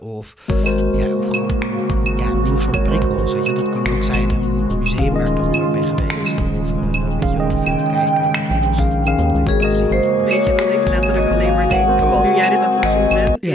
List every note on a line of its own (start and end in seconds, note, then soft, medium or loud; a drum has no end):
0.48 0.89 G#1 loud
0.48 4.66 C#3 medium
0.48 0.61 G#3 medium
0.48 2.72 A#3 medium
0.48 0.61 F#4 medium
0.48 4.66 F#4 medium
0.48 0.62 A#4 medium
0.48 0.62 C#5 medium
0.48 kick loud
0.48 cabasa soft
0.63 2.70 G#3 medium
0.63 2.70 F#4 medium
0.63 2.71 A#4 medium
0.63 2.72 C5 medium
0.63 cabasa soft
0.63 claves medium
0.78 cabasa medium
0.93 1.03 G#1 medium
0.93 cabasa soft
1.06 cabasa soft
1.22 cabasa soft
1.34 cabasa medium
1.34 claves medium
1.50 kick loud
1.50 cabasa soft
1.62 finger snap medium
1.62 cabasa soft
1.78 cabasa soft
1.90 2.29 G#1 medium
1.90 kick loud
1.90 cabasa medium
2.06 cabasa soft
2.06 claves medium
2.18 cabasa soft
2.33 2.70 G#1 medium
2.33 cabasa soft
2.46 cabasa medium
2.62 cabasa soft
2.73 3.13 G#1 loud
2.73 2.85 G#3 medium
2.73 9.43 G#3 medium
2.73 2.86 F#4 medium
2.73 2.86 A#4 medium
2.73 2.86 C#5 medium
2.73 kick loud
2.73 cabasa soft
2.73 claves medium
2.88 4.68 G#3 medium
2.88 4.68 F#4 medium
2.88 4.69 A#4 medium
2.88 4.69 C5 medium
2.88 cabasa soft
3.02 kick medium
3.02 cabasa medium
3.18 3.28 G#1 medium
3.18 cabasa soft
3.30 cabasa soft
3.46 cabasa soft
3.46 claves medium
3.58 cabasa medium
3.74 cabasa soft
3.85 4.09 G#1 medium
3.85 finger snap medium
3.85 cabasa soft
4.02 cabasa soft
4.14 4.66 G#1 loud
4.14 cabasa medium
4.14 claves medium
4.30 kick loud
4.30 cabasa soft
4.42 cabasa soft
4.58 cabasa soft
4.69 4.94 D#1 loud
4.69 13.36 C#3 medium
4.69 6.92 F4 medium
4.69 cabasa medium
4.86 cabasa soft
4.86 claves medium
4.97 5.38 D#1 loud
4.97 5.10 D#3 medium
4.97 5.10 C#4 medium
4.97 5.10 G#4 medium
4.97 5.11 F5 medium
4.97 kick loud
4.97 cabasa soft
5.12 7.18 D#3 medium
5.12 7.19 C#4 medium
5.12 7.20 G#4 medium
5.12 7.20 D#5 medium
5.12 cabasa soft
5.26 cabasa medium
5.42 5.52 D#1 medium
5.42 cabasa soft
5.54 cabasa soft
5.54 claves medium
5.71 cabasa soft
5.83 cabasa medium
5.98 kick loud
5.98 cabasa soft
6.10 finger snap medium
6.10 cabasa soft
6.26 cabasa soft
6.26 claves medium
6.38 6.78 D#1 medium
6.38 kick loud
6.38 cabasa medium
6.54 cabasa soft
6.67 cabasa soft
6.82 7.19 D#1 medium
6.82 cabasa soft
6.94 9.44 G5 medium
6.94 cabasa medium
6.94 claves medium
7.11 cabasa soft
7.21 7.62 D#1 medium
7.21 7.34 D#3 medium
7.21 7.34 C#4 medium
7.21 7.35 G#4 medium
7.21 7.35 F5 medium
7.21 kick loud
7.21 cabasa soft
7.36 8.74 D#3 medium
7.36 8.75 C#4 medium
7.36 8.76 G#4 medium
7.36 8.76 D#5 medium
7.36 cabasa soft
7.50 kick medium
7.50 cabasa medium
7.66 7.76 D#1 medium
7.66 cabasa soft
7.66 claves medium
7.79 cabasa soft
7.95 cabasa soft
8.07 cabasa medium
8.23 cabasa soft
8.34 finger snap medium
8.34 cabasa soft
8.34 claves medium
8.50 9.15 A#1 medium
8.50 cabasa soft
8.63 cabasa medium
8.78 9.02 D#3 medium
8.78 9.03 C#4 medium
8.78 9.03 G#4 medium
8.78 9.03 F5 medium
8.78 kick loud
8.78 cabasa soft
8.91 cabasa soft
9.06 9.43 D#3 medium
9.06 9.44 C#4 medium
9.06 9.44 G#4 medium
9.06 9.44 F5 medium
9.06 cabasa soft
9.06 claves medium
9.18 9.32 D#2 loud
9.18 cabasa medium
9.34 9.44 C#2 medium
9.34 cabasa soft
9.46 9.86 G#1 loud
9.46 9.58 G#3 medium
9.46 11.69 A#3 medium
9.46 9.59 F#4 medium
9.46 13.36 F#4 medium
9.46 13.36 G#4 medium
9.46 9.89 G#4 medium
9.46 9.59 A#4 medium
9.46 9.59 C#5 medium
9.46 13.36 G#5 medium
9.46 kick loud
9.46 cabasa soft
9.61 11.67 G#3 medium
9.61 11.68 F#4 medium
9.61 11.68 A#4 medium
9.61 11.69 D#5 medium
9.61 cabasa soft
9.61 claves medium
9.75 cabasa medium
9.91 10.01 G#1 medium
9.91 10.33 C5 medium
9.91 cabasa soft
10.03 cabasa soft
10.19 cabasa soft
10.31 11.18 C#5 loud
10.31 cabasa medium
10.31 claves medium
10.47 kick loud
10.47 cabasa soft
10.59 finger snap medium
10.59 cabasa soft
10.75 cabasa soft
10.87 11.26 G#1 medium
10.87 kick loud
10.87 cabasa medium
11.03 cabasa soft
11.03 claves medium
11.15 11.45 D#5 medium
11.15 cabasa soft
11.31 11.67 G#1 medium
11.31 cabasa soft
11.43 11.73 F5 loud
11.43 cabasa medium
11.59 cabasa soft
11.70 12.10 G#1 loud
11.70 11.83 G#3 medium
11.70 13.36 C4 medium
11.70 11.83 F#4 medium
11.70 11.83 A#4 medium
11.70 11.84 C#5 medium
11.70 12.87 F#5 loud
11.70 kick loud
11.70 cabasa soft
11.70 claves medium
11.85 13.36 G#3 medium
11.85 13.36 F#4 medium
11.85 13.36 A#4 medium
11.85 13.36 C5 loud
11.85 cabasa soft
11.99 kick medium
11.99 cabasa medium
12.15 12.25 G#1 medium
12.15 cabasa soft
12.27 cabasa soft
12.43 cabasa soft
12.43 claves medium
12.55 cabasa medium
12.71 cabasa soft
12.83 13.07 G#1 medium
12.83 13.36 D#5 medium
12.83 finger snap medium
12.83 cabasa soft
13.00 cabasa soft
13.11 13.36 G#1 medium
13.11 cabasa medium
13.11 claves medium
13.27 kick loud
13.27 cabasa soft